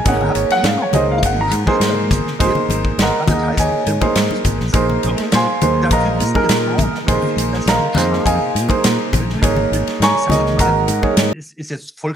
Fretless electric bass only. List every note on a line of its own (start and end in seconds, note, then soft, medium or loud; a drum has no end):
0.06 0.29 G#1 medium
0.35 0.47 G#1 medium
0.50 muted fretless electric bass stroke soft
0.63 0.76 G#2 medium
0.93 1.24 C#2 medium
1.23 1.53 G#1 loud
1.51 1.64 G#2 medium
1.80 2.12 G#2 medium
2.11 2.23 G#1 medium
2.40 2.52 G#1 medium
2.69 2.92 G#1 medium
2.98 3.10 G#1 medium
3.28 3.51 D#2 medium
3.58 3.69 D#2 medium
3.73 muted fretless electric bass stroke soft
3.87 3.98 G#2 medium
4.16 4.27 G#2 medium
4.45 4.59 G#1 medium
4.61 4.73 A#1 medium
4.74 4.97 A#1 medium
5.04 5.16 A#1 medium
5.33 5.45 A#2 medium
5.62 5.92 D#2 medium
5.91 6.22 A#1 loud
6.20 6.32 A#2 medium
6.49 6.80 A#2 medium
6.79 6.90 A#1 medium
6.93 muted fretless electric bass stroke soft
7.09 7.20 A#1 loud
7.23 muted fretless electric bass stroke soft
7.37 7.59 A#1 medium
7.66 7.78 A#1 medium
7.96 8.18 F2 medium
8.26 8.37 F2 medium
8.41 muted fretless electric bass stroke soft
8.55 8.66 A#2 medium
8.85 8.96 A#2 medium
9.13 9.36 A#1 medium
9.42 9.65 G#1 medium
9.72 9.83 G#1 medium
9.87 muted fretless electric bass stroke soft
10.00 10.12 G#2 loud
10.29 10.60 C#2 medium
10.59 10.90 G#1 loud
10.88 11.00 G#2 medium
11.17 11.33 G#2 medium